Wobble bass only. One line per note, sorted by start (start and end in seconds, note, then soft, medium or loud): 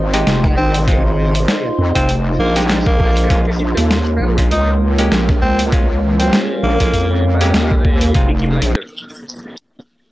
0.00 0.25 G#1 medium
0.27 0.55 F1 medium
0.57 1.46 G#1 medium
1.78 1.93 F2 loud
1.96 2.37 F1 medium
2.39 2.97 A#1 loud
3.00 3.28 A#1 loud
3.30 3.75 A#1 medium
3.77 4.19 D#2 loud
4.20 4.49 A#1 loud
4.51 5.10 C#2 medium
5.12 5.40 A#1 loud
5.42 6.31 C#2 loud
6.63 6.77 A#1 medium
6.80 6.92 A#1 loud
6.93 7.52 F2 medium
7.54 8.13 D#2 medium
8.15 8.59 F1 loud
8.62 8.76 A#1 loud